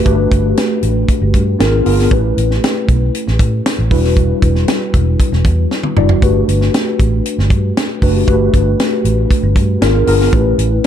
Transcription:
Already playing: A3 D4 F#4 G4 B4
0.05 G1 A3 D4 F#4 G4 B4, kick, closed hi-hat
0.32 G1, kick, closed hi-hat
0.57 snare, closed hi-hat
0.83 A1, closed hi-hat
1.09 kick, closed hi-hat
1.21 G1
1.34 G2, kick, closed hi-hat
1.59 G#1 B3 D4 F4 G#4 A#4, snare, closed hi-hat
1.85 G1 B3 D4 F4 G#4 A#4, open hi-hat
1.99 snare
2.11 A1 A3 C#4 E4 G4 B4, kick, closed hi-hat
2.37 A1, closed hi-hat
2.51 snare
2.64 snare, closed hi-hat
2.89 B1, kick, closed hi-hat
3.15 closed hi-hat
3.28 A1, snare
3.39 A2, kick, closed hi-hat
3.66 snare, closed hi-hat
3.79 A1
3.90 E1 G3 D4 E4 F#4 B4, kick, open hi-hat
4.04 snare
4.17 kick, closed hi-hat
4.42 E1, kick, closed hi-hat
4.55 snare
4.68 snare, closed hi-hat
4.94 E1, kick, closed hi-hat
5.20 kick, closed hi-hat
5.32 E1, snare
5.45 E2, kick, closed hi-hat
5.71 snare
5.83 high tom
5.96 F#1 G3 D4 E4 F#4 D5, mid tom
6.09 floor tom
6.22 G1 A3 D4 F#4 G4 B4, kick, closed hi-hat
6.48 G1, closed hi-hat
6.61 snare
6.74 snare, closed hi-hat
7.00 A1, kick, closed hi-hat
7.26 closed hi-hat
7.38 G1, snare
7.50 G2, kick, closed hi-hat
7.77 snare, closed hi-hat
8.02 F#1 A3 D4 F#4 G4 B4, kick, open hi-hat
8.27 G1 A3 D4 F#4 G4 B4, kick, closed hi-hat
8.54 G1, kick, closed hi-hat
8.80 snare, closed hi-hat
9.04 A1, closed hi-hat
9.31 kick, closed hi-hat
9.43 G1
9.56 G2, kick, closed hi-hat
9.81 G#1 B3 D4 F4 G#4 A#4, snare, closed hi-hat
10.07 G1 B3 D4 F4 G#4 A#4, open hi-hat
10.21 snare
10.33 A1 A3 C#4 E4 G4 B4, kick, closed hi-hat
10.58 A1, closed hi-hat

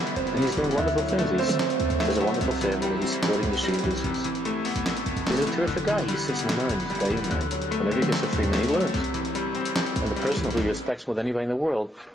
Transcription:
Already playing: E1 D3 E3 G3 B3
0.07 closed hi-hat
0.16 E1 C4 C5, closed hi-hat
0.27 closed hi-hat
0.37 G3 B3 B4, closed hi-hat
0.42 closed hi-hat
0.47 closed hi-hat
0.52 closed hi-hat
0.57 E1 E3, closed hi-hat
0.64 closed hi-hat
0.71 closed hi-hat
0.78 D2 D3 E4 E5, closed hi-hat
0.88 closed hi-hat
0.98 F#3, closed hi-hat
1.09 closed hi-hat
1.18 A3 D4 D5, closed hi-hat
1.38 C4 C5, closed hi-hat
1.49 D3, closed hi-hat
1.59 C4 C5, snare, clap, closed hi-hat
1.70 closed hi-hat
1.80 D2, closed hi-hat
1.90 D2, closed hi-hat
2.00 A3 E4 E5, snare, clap, closed hi-hat
2.05 closed hi-hat
2.10 closed hi-hat
2.15 closed hi-hat
2.21 F#3 F#4 F#5, closed hi-hat
2.27 closed hi-hat
2.34 closed hi-hat
2.41 C2 C3, closed hi-hat
2.51 closed hi-hat
2.61 E3, closed hi-hat
2.72 closed hi-hat
2.82 G3, closed hi-hat
3.02 C4, closed hi-hat
3.12 closed hi-hat
3.23 snare, clap, closed hi-hat
3.33 closed hi-hat
3.43 C2, closed hi-hat
3.53 closed hi-hat
3.63 G3, closed hi-hat
3.69 closed hi-hat
3.74 closed hi-hat
3.79 closed hi-hat
3.84 C2 E3, closed hi-hat
3.91 closed hi-hat
3.97 closed hi-hat
4.04 A1 C3, closed hi-hat
4.14 closed hi-hat
4.24 E3, closed hi-hat
4.35 closed hi-hat
4.45 A3, closed hi-hat
4.65 B3, open hi-hat
4.76 A1, closed hi-hat
4.86 snare, clap, closed hi-hat
4.97 closed hi-hat
5.06 A1, closed hi-hat
5.16 A1, closed hi-hat
5.27 A3, snare, clap, closed hi-hat
5.32 closed hi-hat
5.37 closed hi-hat
5.42 closed hi-hat
5.47 E3, closed hi-hat
5.67 E1 D3, closed hi-hat
5.78 closed hi-hat
5.88 E3, closed hi-hat
5.98 closed hi-hat
6.08 G3, closed hi-hat
6.28 B3, closed hi-hat
6.39 closed hi-hat
6.49 snare, clap, closed hi-hat
6.60 closed hi-hat
6.69 E1, closed hi-hat
6.80 closed hi-hat
6.90 G3, closed hi-hat
6.95 closed hi-hat
7.00 closed hi-hat
7.05 closed hi-hat
7.10 E1 E3, closed hi-hat
7.17 closed hi-hat
7.24 closed hi-hat
7.31 D2 D3, closed hi-hat
7.41 closed hi-hat
7.51 F#3, closed hi-hat
7.62 closed hi-hat
7.71 A3, closed hi-hat
7.91 C4, closed hi-hat
8.02 D3, closed hi-hat
8.12 snare, clap, closed hi-hat
8.23 closed hi-hat
8.33 D2, closed hi-hat
8.43 D2, closed hi-hat
8.53 A3, snare, clap, closed hi-hat
8.58 closed hi-hat
8.63 closed hi-hat
8.69 closed hi-hat
8.74 F#3, closed hi-hat
8.80 closed hi-hat
8.87 closed hi-hat
8.94 C2 C3, closed hi-hat
9.04 closed hi-hat
9.14 E3, closed hi-hat
9.25 closed hi-hat
9.35 G3, closed hi-hat
9.55 C4, closed hi-hat
9.65 closed hi-hat
9.76 snare, clap, closed hi-hat
9.86 closed hi-hat
9.96 C2, closed hi-hat
10.06 closed hi-hat
10.16 G3, closed hi-hat
10.22 closed hi-hat
10.27 closed hi-hat
10.32 closed hi-hat
10.37 C2 E3, closed hi-hat
10.44 closed hi-hat
10.50 closed hi-hat
10.57 kick, snare, swell

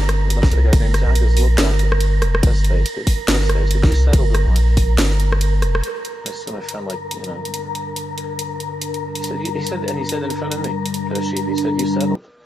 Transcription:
Already playing: G1 A#4
0.09 cross-stick, closed hi-hat
0.30 closed hi-hat, ride
0.43 kick, snare
0.52 C2, closed hi-hat
0.73 G1, kick, closed hi-hat, ride
0.94 cross-stick, closed hi-hat
1.07 A#1
1.15 closed hi-hat, ride
1.37 open hi-hat
1.58 G1, snare, closed hi-hat, ride
1.79 closed hi-hat
1.92 cross-stick
2.01 closed hi-hat, ride
2.22 F1, cross-stick, closed hi-hat
2.35 cross-stick
2.43 G1, kick, closed hi-hat, ride
2.64 closed hi-hat
2.86 closed hi-hat, ride
3.07 kick, open hi-hat
3.28 G1, snare, closed hi-hat, ride
3.49 cross-stick, closed hi-hat
3.71 closed hi-hat, ride
3.83 kick, snare
3.92 C2, closed hi-hat
4.13 G1, kick, closed hi-hat, ride
4.35 cross-stick, closed hi-hat
4.47 A#1
4.56 closed hi-hat, ride
4.77 kick, open hi-hat
4.98 G1, snare, closed hi-hat, ride
5.20 closed hi-hat
5.32 cross-stick
5.41 closed hi-hat, ride
5.62 F1, cross-stick, closed hi-hat
5.75 cross-stick
5.83 G3 D4 A#4, closed hi-hat
6.05 closed hi-hat
6.26 closed hi-hat
6.47 closed hi-hat
6.69 closed hi-hat
6.90 closed hi-hat
7.11 closed hi-hat
7.24 closed hi-hat
7.45 closed hi-hat
7.54 closed hi-hat
7.75 closed hi-hat
7.96 closed hi-hat
8.18 closed hi-hat
8.39 closed hi-hat
8.60 closed hi-hat
8.82 closed hi-hat
8.94 closed hi-hat
9.15 closed hi-hat
9.24 closed hi-hat
9.45 closed hi-hat
9.67 closed hi-hat
9.88 closed hi-hat
10.09 closed hi-hat
10.30 closed hi-hat
10.52 closed hi-hat
10.64 closed hi-hat
10.86 closed hi-hat
10.94 closed hi-hat
11.15 closed hi-hat
11.37 closed hi-hat
11.58 closed hi-hat
11.79 closed hi-hat
12.01 closed hi-hat

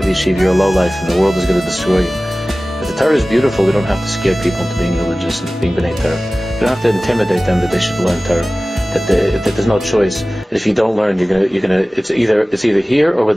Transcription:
0.02 D2 D3 A3 D4 E4 E5, kick, closed hi-hat
0.21 closed hi-hat
0.36 D2 D3 F#3 A3 D4 E4 G#5, closed hi-hat
0.72 D2 E4, closed hi-hat
0.91 closed hi-hat
1.07 D2 F#3 A3 D4 E4 E5, snare, closed hi-hat
1.41 A3, kick, closed hi-hat
1.61 closed hi-hat
1.77 D2 D3 F#3 A3 D4 E4 D5, closed hi-hat
1.96 kick
2.12 A1 D4, closed hi-hat
2.31 closed hi-hat
2.48 D2 F#3 A3 D4 E4 D5, snare, closed hi-hat
2.82 D3 D4 E4 B4, closed hi-hat
2.87 A3
3.02 closed hi-hat
3.17 A1 A2 E3 B3 C#4 E4 C#5, kick, high tom
3.36 high tom
3.52 A1 B3 C#4 E4 C#5
3.71 high tom
3.86 A1 E3 B3 C#4 E5, kick
3.91 C#4 E4
4.22 A1 B3, mid tom
4.41 snare
4.58 A1 A2 E3 B3 C#4 E4
4.76 kick
4.93 F#2 C#4, kick
5.27 A2 E3 B3 C#4 E4, snare
5.46 snare
5.62 A1 B3 C#4 E4, floor tom
5.80 floor tom
5.90 B4 C#5
5.96 A1 A2 E3 A3 C#4 A4, kick, crash
6.30 A1 C#5, kick, closed hi-hat
6.50 kick
6.64 E3 A3 A5, snare, closed hi-hat
6.68 A1 C#4 A4
7.01 A1 A3 C#4 A4, closed hi-hat
7.36 F#1 C#4 F#5, closed hi-hat
7.70 A1 A3 E5, closed hi-hat
8.05 F#1 E3 A3 C#4 A4 E5, snare, closed hi-hat
8.09 A4
8.42 A3 C#4 A4 E5, closed hi-hat
8.76 G#1 G#3 B3 E4 G#4, kick, closed hi-hat
9.11 G#1, kick, closed hi-hat
9.29 kick
9.44 G#1 G#3 B3 G#4, snare, closed hi-hat
9.50 E4 G#4
9.80 G#1 B3 E4 G#4, closed hi-hat
9.84 B3
10.15 G#1 E4, closed hi-hat

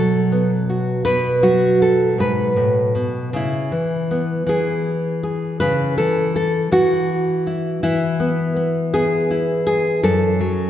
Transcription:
Already playing: B2 F#3 A4
0.32 B3
0.70 F#4
1.05 B2 B4
1.43 F#3 F#4
1.82 A4
2.18 G#2 B4
2.56 A2
2.95 B2
3.33 C#3 E4
3.72 E3
4.11 B3
4.46 E3 G#4
5.23 G#4
5.60 C#3 B4
5.98 E3 A4
6.36 A4
6.72 E3 F#4
7.47 E4
7.83 E3 E4
8.20 B3
8.56 B3
8.93 B3 G#4
9.31 E4
9.67 G#4
10.03 F#2 A4
10.40 F#3

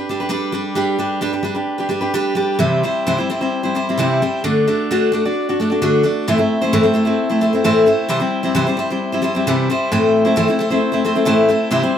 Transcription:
0.09 G3 D4 G4 B4
0.20 D4 G4 B4
0.29 G3 D4 G4 B4
0.52 G3 D4 G4 B4
0.75 G3 D4 G4 B4
0.99 G3 D4 G4 B4
1.21 G3 D4 G4 B4
1.33 D4 G4 B4
1.43 G3 D4 G4 B4
1.55 D4 G4 B4
1.78 D4 G4 B4
1.89 G3 D4 G4 B4
2.01 D4 G4 B4
2.14 G3 D4 G4 B4
2.35 G3 D4 G4 B4
2.59 C3 E3 G3 C4 E4 C5
2.83 G3 C4 E4 C5
3.06 C3 E3 G3 C4 E4 C5
3.18 G3 C4 E4 C5
3.30 G3 C4 E4 C5
3.41 G3 C4 E4 C5
3.63 G3 C4 E4 C5
3.75 G3 C4 E4 C5
3.89 G3 C4 E4 C5
3.97 C3 E3 G3 C4 E4 C5
4.22 G3 C4 E4 C5
4.44 D3 A3 D4 F#4 D5
4.67 A3 D4 F#4 D5
4.91 D3 A3 D4 F#4 D5
5.12 A3 D4 F#4 D5
5.25 D4 F#4 D5
5.49 D4 F#4 D5
5.60 A3 D4 F#4 D5
5.70 D4 F#4 D5
5.82 D3 A3 D4 F#4 D5
6.03 A3 D4 F#4 D5
6.28 A2 E3 A3 C4 E4 C5
6.38 A3 C4 E4 C5
6.61 A3 C4 E4 C5
6.73 A2 E3 A3 C4 E4 C5
6.83 A3 C4 E4 C5
6.94 A3 C4 E4 C5
7.05 A3 C4 E4 C5
7.29 A3 C4 E4 C5
7.41 A3 C4 E4 C5
7.53 A3 C4 E4 C5
7.64 A2 E3 A3 C4 E4 C5
7.86 A3 C4 E4 C5
8.09 C3 E3 G3 C4 E4 C5
8.20 G3 C4 E4 C5
8.43 G3 C4 E4 C5
8.55 C3 E3 G3 C4 E4 C5
8.67 G3 C4 E4 C5
8.77 G3 C4 E4 C5
8.90 G3 C4 E4 C5
9.12 G3 C4 E4 C5
9.22 G3 C4 E4 C5
9.35 G3 C4 E4 C5
9.47 C3 E3 G3 C4 E4 C5
9.70 G3 C4 E4 C5
9.92 A2 E3 A3 C4 E4 C5
10.25 A3 C4 E4 C5
10.36 A2 E3 A3 C4 E4 C5
10.48 A3 C4 E4 C5
10.59 A3 C4 E4 C5
10.70 A3 C4 E4 C5
10.92 A3 C4 E4 C5
11.05 A3 C4 E4 C5
11.15 A3 C4 E4 C5
11.25 A2 E3 A3 C4 E4 C5
11.49 A3 C4 E4 C5
11.71 C3 E3 G3 C4 E4 C5
11.83 G3 C4 E4 C5

